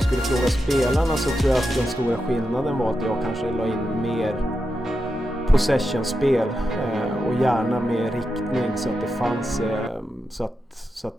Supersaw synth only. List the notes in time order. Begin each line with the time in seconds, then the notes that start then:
0.01 A#3 C#4 F4 F5
0.36 A#3 C#4 F4 C#5 A#5
0.71 A#3 C#4 F4 C#5 F5
1.05 A#3 C#4 F4 C#5 F5
1.28 A#3 C#4 F4 C#5 A#5
1.51 A#3 C#4 F4 C#5 G#5
1.86 A#3 D#4 F#4 D#5 F#5
5.55 G#3 B3 D#4 B4 D#5
9.24 G#3 C#4 F4 C#5 F5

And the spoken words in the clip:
skulle fråga spelarna så tror jag att den stora skillnaden var att jag kanske la in mer possession-spel eh, och gärna med riktning så att, det fanns, eh, så, att, så att